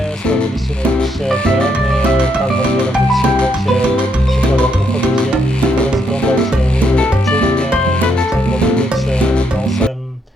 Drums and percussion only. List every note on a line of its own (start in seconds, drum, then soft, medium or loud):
0.25 high conga medium
0.25 short guiro medium
0.40 short guiro medium
0.55 high conga soft
0.55 long guiro medium
0.85 high conga loud
0.85 short guiro medium
1.00 short guiro medium
1.15 high conga soft
1.15 long guiro medium
1.44 high conga medium
1.44 short guiro medium
1.60 high conga medium
1.60 short guiro medium
1.75 high conga soft
1.75 high timbale medium
1.75 long guiro medium
2.04 high conga medium
2.04 high timbale medium
2.04 short guiro medium
2.20 high timbale medium
2.20 short guiro medium
2.34 high conga soft
2.34 high timbale medium
2.34 long guiro medium
2.49 high conga medium
2.64 high conga medium
2.64 high timbale medium
2.64 short guiro medium
2.79 high timbale medium
2.79 short guiro medium
2.94 high conga soft
2.94 high timbale medium
2.94 long guiro medium
3.24 high conga medium
3.24 high timbale medium
3.24 short guiro medium
3.39 high timbale medium
3.39 short guiro medium
3.54 high conga soft
3.54 high timbale medium
3.54 long guiro medium
3.69 high conga medium
3.84 high conga medium
3.84 high timbale medium
3.84 short guiro medium
3.98 high timbale medium
3.98 short guiro medium
4.13 high conga soft
4.13 high timbale medium
4.13 long guiro medium
4.43 high conga medium
4.43 high timbale medium
4.43 short guiro medium
4.58 high timbale medium
4.58 short guiro medium
4.73 high conga soft
4.73 high timbale medium
4.73 long guiro medium
4.88 high conga medium
5.03 high conga medium
5.03 high timbale medium
5.03 short guiro medium
5.18 high timbale medium
5.18 short guiro medium
5.33 high conga soft
5.33 high timbale medium
5.33 long guiro medium
5.63 high conga medium
5.63 high timbale medium
5.63 short guiro medium
5.78 low timbale medium
5.78 short guiro medium
5.92 high conga soft
5.92 low timbale medium
5.92 long guiro medium
6.07 high conga medium
6.07 low timbale medium
6.22 high conga medium
6.22 low timbale medium
6.22 short guiro medium
6.37 high conga medium
6.37 low timbale medium
6.37 short guiro medium
6.52 cowbell medium
6.52 high conga soft
6.52 long guiro medium
6.82 high conga medium
6.82 short guiro medium
6.97 short guiro medium
7.12 cowbell medium
7.12 high conga soft
7.12 long guiro medium
7.26 high conga medium
7.41 high conga medium
7.41 low timbale medium
7.41 short guiro medium
7.57 short guiro medium
7.72 cowbell loud
7.72 high conga soft
7.72 long guiro medium
7.87 low conga medium
8.01 high conga medium
8.01 short guiro medium
8.17 short guiro medium
8.32 cowbell medium
8.32 high conga soft
8.32 long guiro medium
8.46 high conga medium
8.62 high conga medium
8.62 low conga medium
8.62 low timbale medium
8.62 short guiro medium
8.77 high conga medium
8.77 short guiro medium
8.91 cowbell loud
8.91 high conga soft
8.91 long guiro medium
9.21 high conga medium
9.21 short guiro medium
9.36 short guiro medium
9.51 cowbell medium
9.51 high conga soft
9.51 long guiro medium
9.66 high conga medium
9.81 high conga medium
9.81 low timbale medium
9.81 short guiro medium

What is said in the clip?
sprawdziliście najbliższe tereny, Kalwan nieraz zatrzymywał się, przykładał ucho do ziemi, rozglądał się e, czujnie, wciągał powietrze nosem,